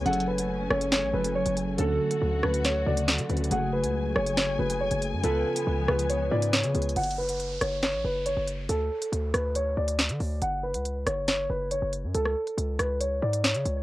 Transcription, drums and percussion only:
0.06 closed hi-hat medium
0.13 closed hi-hat medium
0.20 closed hi-hat medium
0.38 closed hi-hat medium
0.71 cross-stick loud
0.81 closed hi-hat medium
0.92 snare loud
1.24 closed hi-hat medium
1.46 closed hi-hat medium
1.57 closed hi-hat medium
1.78 closed hi-hat medium
2.11 closed hi-hat medium
2.43 cross-stick loud
2.54 closed hi-hat medium
2.65 snare medium
2.65 closed hi-hat medium
2.97 closed hi-hat loud
3.08 snare loud
3.18 closed hi-hat medium
3.29 closed hi-hat soft
3.29 open hi-hat soft
3.37 closed hi-hat medium
3.44 closed hi-hat medium
3.51 closed hi-hat medium
3.84 closed hi-hat medium
4.16 cross-stick medium
4.27 closed hi-hat medium
4.37 snare loud
4.70 closed hi-hat loud
4.91 closed hi-hat medium
5.02 closed hi-hat medium
5.24 closed hi-hat medium
5.56 closed hi-hat medium
5.89 cross-stick medium
5.99 closed hi-hat medium
6.10 closed hi-hat medium
6.42 closed hi-hat medium
6.53 snare loud
6.64 closed hi-hat medium
6.75 closed hi-hat medium
6.75 open hi-hat soft
6.82 closed hi-hat medium
6.89 closed hi-hat medium
6.96 closed hi-hat medium
7.04 closed hi-hat medium
7.11 closed hi-hat medium
7.29 closed hi-hat medium
7.40 closed hi-hat medium
7.61 cross-stick medium
7.61 closed hi-hat medium
7.83 snare loud
7.83 closed hi-hat medium
8.26 closed hi-hat medium
8.47 closed hi-hat medium
8.69 closed hi-hat medium
9.02 closed hi-hat medium
9.13 closed hi-hat medium
9.34 cross-stick medium
9.34 closed hi-hat medium
9.55 closed hi-hat medium
9.88 closed hi-hat medium
9.99 snare loud
10.09 closed hi-hat medium
10.20 open hi-hat soft
10.42 closed hi-hat medium
10.74 closed hi-hat medium
10.85 closed hi-hat medium
11.07 cross-stick medium
11.07 closed hi-hat medium
11.28 snare loud
11.28 closed hi-hat medium
11.71 closed hi-hat medium
11.93 closed hi-hat medium
12.14 closed hi-hat medium
12.25 cross-stick medium
12.47 closed hi-hat medium
12.58 closed hi-hat medium
12.79 cross-stick medium
12.79 closed hi-hat medium
13.01 closed hi-hat medium
13.33 closed hi-hat medium
13.44 snare loud
13.54 closed hi-hat medium
13.65 closed hi-hat medium

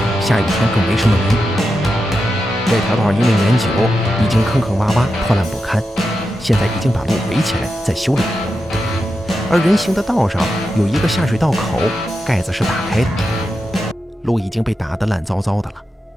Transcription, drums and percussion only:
0.48 snare loud
0.48 crash medium
1.02 kick loud
1.02 crash medium
1.30 kick loud
1.58 snare loud
1.58 crash medium
1.85 kick loud
2.12 kick loud
2.12 crash medium
2.67 snare loud
2.67 crash medium
3.22 snare medium
3.36 snare medium
3.63 high tom medium
3.78 mid tom medium
4.05 floor tom loud
4.19 floor tom loud
4.33 kick loud
4.33 open hi-hat soft
4.88 snare medium
4.88 open hi-hat soft
5.43 open hi-hat medium
5.98 snare loud
5.98 open hi-hat medium
6.53 kick loud
6.53 open hi-hat medium
7.08 snare loud
7.08 open hi-hat soft
7.63 open hi-hat medium
8.18 snare loud
8.18 open hi-hat medium
8.73 kick medium
8.73 open hi-hat soft
9.29 snare loud
9.29 open hi-hat medium
9.84 open hi-hat soft
10.40 snare loud
10.40 open hi-hat medium
10.96 kick loud
10.96 open hi-hat medium
11.53 snare loud
11.53 open hi-hat soft
12.08 open hi-hat medium
12.62 snare loud
12.62 open hi-hat medium
12.91 snare medium
13.04 floor tom medium
13.19 kick loud
13.19 open hi-hat medium
13.74 snare medium
13.74 open hi-hat soft

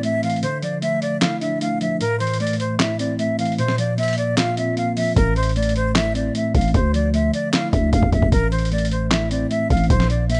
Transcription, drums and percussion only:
0.03 closed hi-hat medium
0.23 closed hi-hat medium
0.30 closed hi-hat medium
0.36 closed hi-hat soft
0.43 closed hi-hat medium
0.62 closed hi-hat medium
0.82 closed hi-hat medium
1.02 closed hi-hat medium
1.22 snare loud
1.22 clap medium
1.22 closed hi-hat medium
1.41 closed hi-hat medium
1.61 closed hi-hat medium
1.81 closed hi-hat medium
2.01 closed hi-hat medium
2.20 closed hi-hat medium
2.27 closed hi-hat medium
2.34 closed hi-hat medium
2.40 closed hi-hat medium
2.47 closed hi-hat medium
2.53 closed hi-hat medium
2.60 closed hi-hat medium
2.80 snare loud
2.80 clap medium
2.80 closed hi-hat medium
2.99 closed hi-hat medium
3.19 closed hi-hat medium
3.39 closed hi-hat medium
3.45 closed hi-hat medium
3.52 closed hi-hat soft
3.58 closed hi-hat medium
3.68 snare medium
3.78 closed hi-hat medium
3.98 closed hi-hat medium
4.03 closed hi-hat medium
4.08 closed hi-hat medium
4.13 closed hi-hat medium
4.18 closed hi-hat medium
4.37 snare loud
4.37 clap medium
4.37 closed hi-hat medium
4.57 closed hi-hat medium
4.77 closed hi-hat medium
4.97 open hi-hat medium
5.16 kick loud
5.16 closed hi-hat medium
5.36 closed hi-hat medium
5.43 closed hi-hat medium
5.49 closed hi-hat medium
5.56 closed hi-hat medium
5.63 closed hi-hat medium
5.69 closed hi-hat medium
5.76 closed hi-hat medium
5.95 snare loud
5.95 clap medium
5.95 closed hi-hat medium
6.15 closed hi-hat medium
6.35 closed hi-hat medium
6.55 kick medium
6.55 closed hi-hat medium
6.61 closed hi-hat medium
6.68 closed hi-hat soft
6.74 kick loud
6.74 closed hi-hat medium
6.94 closed hi-hat medium
7.14 closed hi-hat medium
7.34 closed hi-hat medium
7.53 snare loud
7.53 clap medium
7.53 closed hi-hat medium
7.73 kick loud
7.73 closed hi-hat medium
7.93 kick loud
7.93 closed hi-hat medium
8.03 kick loud
8.12 kick medium
8.12 closed hi-hat medium
8.22 kick loud
8.32 kick loud
8.32 closed hi-hat medium
8.52 closed hi-hat medium
8.59 closed hi-hat medium
8.65 closed hi-hat medium
8.72 closed hi-hat medium
8.78 closed hi-hat medium
8.85 closed hi-hat medium
8.91 closed hi-hat medium
9.11 snare loud
9.11 clap medium
9.11 closed hi-hat medium
9.31 closed hi-hat medium
9.51 closed hi-hat medium
9.70 kick medium
9.70 closed hi-hat medium
9.77 closed hi-hat medium
9.84 closed hi-hat soft
9.90 kick loud
9.90 closed hi-hat medium
10.00 snare medium
10.10 closed hi-hat medium
10.30 closed hi-hat medium
10.35 closed hi-hat medium

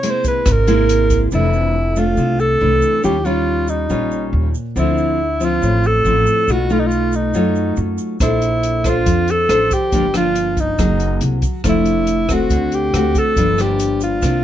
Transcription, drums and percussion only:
0.03 closed hi-hat soft
0.24 kick medium
0.24 closed hi-hat soft
0.24 shaker medium
0.46 kick medium
0.46 cross-stick medium
0.46 closed hi-hat soft
0.46 shaker medium
0.67 closed hi-hat soft
0.67 shaker soft
0.89 closed hi-hat soft
1.10 kick medium
1.10 closed hi-hat soft
1.10 shaker medium
1.31 shaker medium
1.53 shaker soft
1.96 shaker medium
2.17 shaker medium
2.39 shaker soft
2.82 shaker medium
3.03 shaker medium
3.25 shaker soft
3.68 shaker medium
3.90 shaker medium
4.11 shaker soft
4.54 shaker medium
4.76 shaker medium
4.98 shaker soft
5.41 shaker medium
5.63 shaker medium
5.84 shaker soft
6.05 shaker soft
6.27 shaker medium
6.48 shaker medium
6.70 shaker soft
6.91 shaker soft
7.12 shaker medium
7.34 shaker medium
7.55 shaker soft
7.76 shaker soft
7.98 shaker medium
8.20 kick medium
8.20 cross-stick medium
8.20 closed hi-hat soft
8.20 shaker medium
8.42 closed hi-hat soft
8.42 shaker soft
8.63 closed hi-hat soft
8.84 kick medium
8.84 cross-stick medium
8.84 closed hi-hat soft
8.84 shaker medium
9.06 kick medium
9.06 closed hi-hat soft
9.06 shaker medium
9.28 closed hi-hat soft
9.28 shaker soft
9.49 cross-stick medium
9.49 closed hi-hat soft
9.71 kick medium
9.71 closed hi-hat soft
9.71 shaker medium
9.92 kick medium
9.92 closed hi-hat soft
9.92 shaker medium
10.14 cross-stick medium
10.14 closed hi-hat soft
10.14 shaker soft
10.35 closed hi-hat soft
10.57 kick medium
10.57 closed hi-hat soft
10.57 shaker medium
10.78 kick medium
10.78 cross-stick medium
10.78 closed hi-hat soft
10.78 shaker medium
11.00 closed hi-hat soft
11.00 shaker soft
11.21 closed hi-hat soft
11.42 kick medium
11.42 closed hi-hat soft
11.42 shaker medium
11.64 kick medium
11.64 cross-stick medium
11.64 closed hi-hat soft
11.64 shaker medium
11.85 closed hi-hat soft
11.85 shaker soft
12.07 closed hi-hat soft
12.29 kick medium
12.29 cross-stick medium
12.29 closed hi-hat soft
12.29 shaker medium
12.50 kick medium
12.50 closed hi-hat soft
12.50 shaker medium
12.72 closed hi-hat soft
12.72 shaker soft
12.94 cross-stick medium
12.94 closed hi-hat soft
13.15 kick medium
13.15 closed hi-hat soft
13.15 shaker medium
13.36 kick medium
13.36 closed hi-hat soft
13.36 shaker medium
13.58 cross-stick medium
13.58 closed hi-hat soft
13.58 shaker soft
13.79 closed hi-hat soft
13.79 shaker medium
14.01 closed hi-hat soft
14.01 shaker medium
14.22 kick medium
14.22 cross-stick medium
14.22 closed hi-hat soft
14.22 shaker medium

